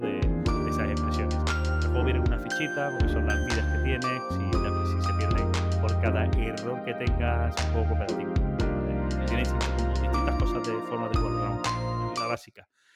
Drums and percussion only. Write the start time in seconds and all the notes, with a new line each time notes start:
0.22 kick
0.46 kick, closed hi-hat
0.97 closed hi-hat
1.14 closed hi-hat
1.31 closed hi-hat
1.48 clap, closed hi-hat
1.65 closed hi-hat
1.82 closed hi-hat
2.26 kick
2.50 closed hi-hat
3.00 kick
3.51 clap, closed hi-hat
4.02 closed hi-hat
4.53 kick, closed hi-hat
5.04 closed hi-hat
5.21 closed hi-hat
5.31 kick
5.38 closed hi-hat
5.55 clap, closed hi-hat
5.72 closed hi-hat
5.89 closed hi-hat
6.33 kick
6.58 closed hi-hat
7.07 kick
7.58 clap, closed hi-hat
8.09 closed hi-hat
8.36 kick
8.60 kick, closed hi-hat
9.11 closed hi-hat
9.28 closed hi-hat
9.45 closed hi-hat
9.62 clap, closed hi-hat
9.79 closed hi-hat
9.96 closed hi-hat
10.40 kick
10.64 closed hi-hat
11.14 kick
11.65 clap, closed hi-hat
12.16 closed hi-hat